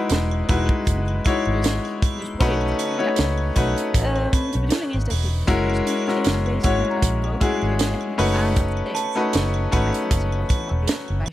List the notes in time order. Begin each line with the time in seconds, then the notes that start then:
Already playing: G#3 D#4 E4 F#4 B4
0.10 E1, snare, closed hi-hat, muted triangle
0.31 muted triangle
0.49 E1 G#3 D#4 E4 F#4 B4, kick, closed hi-hat, triangle
0.69 kick, muted triangle
0.87 F#1, kick, closed hi-hat, muted triangle
1.08 muted triangle
1.25 G#3 D#4 E4 F#4 C#5, kick, closed hi-hat, triangle
1.45 G#1, muted triangle
1.64 snare, closed hi-hat, muted triangle
1.85 muted triangle
2.02 kick, closed hi-hat, triangle
2.22 muted triangle
2.40 B1 A3 C#4 D#4 F#4 B4, kick, closed hi-hat, muted triangle
2.61 muted triangle
2.79 closed hi-hat, triangle
2.98 A3 C#4 D#4 F#4 C#5, muted triangle
3.16 C#2, snare, closed hi-hat, muted triangle
3.38 muted triangle
3.56 B1 A3 C#4 D#4 F#4 B4, kick, closed hi-hat, triangle
3.76 closed hi-hat, muted triangle
3.94 A1, kick, closed hi-hat, muted triangle
4.16 muted triangle
4.33 B5, kick, closed hi-hat, triangle
4.53 B1, closed hi-hat, muted triangle
4.70 snare, closed hi-hat, muted triangle
4.93 G#1, muted triangle
5.10 E1, open hi-hat, triangle
5.31 muted triangle
5.47 F#1 G#3 C#4 E4 F#4 A#4, kick, closed hi-hat, muted triangle
5.70 muted triangle
5.87 closed hi-hat, triangle
6.08 G#3 C#4 E4 F#4 A#4, snare, muted triangle
6.24 F#1, snare, closed hi-hat, muted triangle
6.46 muted triangle
6.63 G#1 G#3 C#4 E4 F#4 C#5 F#5, kick, closed hi-hat, triangle
6.85 muted triangle
6.90 A#5
7.02 A#1, kick, closed hi-hat, muted triangle
7.24 muted triangle
7.40 G#3 C#4 E4 F#4 G#4, kick, closed hi-hat, triangle
7.62 G#1, muted triangle
7.79 snare, closed hi-hat, muted triangle
8.01 muted triangle
8.18 F#1 A3 C#4 D#4 F#4 B4, open hi-hat, triangle
8.39 muted triangle
8.56 kick, closed hi-hat, muted triangle
8.77 muted triangle
8.95 A5, closed hi-hat, triangle
9.15 A3 C#4 D#4 F#4 B4, muted triangle
9.33 F#1, snare, closed hi-hat, muted triangle
9.54 muted triangle
9.72 G#1 A3 C#4 D#4 F#4 B4, kick, closed hi-hat, triangle
9.93 closed hi-hat, muted triangle
10.11 F#1, kick, closed hi-hat, muted triangle
10.32 muted triangle
10.49 kick, closed hi-hat, triangle
10.69 E1, muted triangle
10.88 snare, closed hi-hat, muted triangle
11.08 F#1, muted triangle